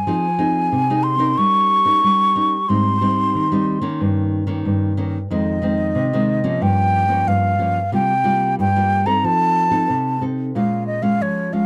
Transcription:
Already playing: flute G#5
0.07 nylon-string guitar F3 C4 D#4 G#4
0.38 nylon-string guitar C4 D#4 G#4
0.72 nylon-string guitar C3
0.90 nylon-string guitar C4 D#4 G#4
1.03 flute C6
1.18 nylon-string guitar C#4 D#4 A#4
1.38 nylon-string guitar G3, flute C#6
1.85 nylon-string guitar C#4 D#4 A#4
2.04 nylon-string guitar G3
2.35 nylon-string guitar C#4 D#4 A#4
2.69 nylon-string guitar G#2 G3 C4 D#4, flute C6
3.01 nylon-string guitar G3 C4 D#4
3.35 nylon-string guitar D#3
3.52 nylon-string guitar G3 C4 D#4
3.81 nylon-string guitar D#3 A#3 C#4
4.01 nylon-string guitar G2
4.47 nylon-string guitar D#3 A#3 C#4
4.65 nylon-string guitar G2
4.97 nylon-string guitar D#3 A#3 C#4
5.30 nylon-string guitar F2 D#3 G#3 C4, flute D#5
5.62 nylon-string guitar D#3 G#3 C4
5.95 nylon-string guitar C3
6.13 nylon-string guitar D#3 G#3 C4
6.44 nylon-string guitar F3 A#3 C#4
6.61 nylon-string guitar G2, flute G5
7.09 nylon-string guitar F3 A#3 C#4
7.27 nylon-string guitar G2, flute F5
7.59 nylon-string guitar F3 A#3 C#4
7.92 nylon-string guitar C3 G3 A#3 F4, flute G5
8.24 nylon-string guitar G3 A#3 F4
8.59 nylon-string guitar G2, flute G5
8.76 nylon-string guitar G3 A#3 F4
9.06 nylon-string guitar C4 D#4 A4, flute A#5
9.24 nylon-string guitar F3, flute A5
9.71 nylon-string guitar C4 D#4 A4
9.90 nylon-string guitar C3
10.21 nylon-string guitar C4 D#4 A4
10.55 nylon-string guitar A#2 G#3 C#4 F4, flute F5
10.87 flute D#5
11.02 nylon-string guitar G#3 C#4 F4, flute F5
11.21 nylon-string guitar F3, flute C#5
11.53 nylon-string guitar G#3 C#4 F4, flute F5

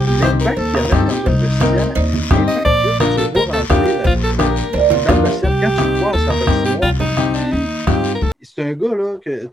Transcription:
Already playing: upright bass C2
0.07 alto saxophone G4
0.22 upright piano C4 D#4 G4, alto saxophone C5, bombo rim, high conga, short guiro
0.40 alto saxophone A#4, short guiro
0.57 upright bass D#2, alto saxophone A4, cowbell, long guiro
0.75 alto saxophone A#4, bombo rim
0.91 upright bass G2, upright piano C4 D#4 G4, alto saxophone A4, bombo low, bombo rim, high conga, short guiro
1.05 alto saxophone A4, short guiro
1.10 alto saxophone G4
1.26 upright bass C2, alto saxophone D#4, bombo low, cowbell, long guiro
1.60 oud C4, upright piano C4 D#4 A#4, bombo rim, high conga, short guiro
1.78 short guiro
1.95 upright bass D#2, oud D#4, cowbell, long guiro
2.13 high conga
2.31 upright bass G2, upright piano C4 D#4 G4, bombo low, bombo rim, high conga, low conga, low timbale, short guiro
2.47 alto saxophone D#5, short guiro
2.65 upright bass A#1, alto saxophone D5, bombo low, cowbell, long guiro
3.00 upright piano A#3 D4 F4, alto saxophone A#4, bombo rim, high conga, short guiro
3.18 alto saxophone A4, short guiro
3.35 upright bass D2, alto saxophone A#4, cowbell, long guiro
3.53 alto saxophone A4
3.70 upright bass F2, upright piano A#3 D4 F4, alto saxophone G4, bombo low, bombo rim, high conga, low timbale, short guiro
3.86 short guiro
4.04 upright bass A#1, alto saxophone F4, bombo low, cowbell, long guiro
4.23 alto saxophone A4
4.38 upright piano A#3 D4 G4, alto saxophone A#4, bombo rim, high conga, short guiro
4.56 short guiro
4.73 upright bass D2, oud D4, cowbell, long guiro
4.90 oud F4, high conga, high timbale
5.09 upright bass F2, upright piano A#3 D4 F4, oud F4, bombo low, bombo rim, high conga, low conga, short guiro
5.25 low timbale, short guiro
5.43 upright bass C2, alto saxophone G4, bombo low, long guiro
5.77 upright piano C4 D#4 G4, bombo rim, high conga, short guiro
5.95 short guiro
6.13 upright bass D#2, alto saxophone A4, long guiro
6.30 alto saxophone A#4, bombo rim, high conga
6.47 upright bass G2, upright piano C4 D#4 G4, bombo low, bombo rim, high conga, short guiro
6.65 alto saxophone G4, short guiro
6.82 upright bass C2, alto saxophone F4, bombo low, long guiro
7.00 alto saxophone D#4, low conga
7.17 upright piano C4 D#4 G4, bombo rim, high conga, short guiro
7.34 alto saxophone D4, short guiro
7.51 upright bass D#2, alto saxophone D#4, long guiro
7.87 upright bass G2, upright piano C4 D#4 F4, alto saxophone G4, bombo low, bombo rim, high conga, low conga, short guiro
8.04 short guiro
8.15 alto saxophone A#4
8.21 upright bass D2, alto saxophone A4, bombo low, long guiro

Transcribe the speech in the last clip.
Puis l'impact qu'il amène dans un vestiaire, l'impact qu'il y a quand tu le vois rentrer dans, dans, le vestiaire, quand tu le croises en patinoire, puis c'est un gars là que.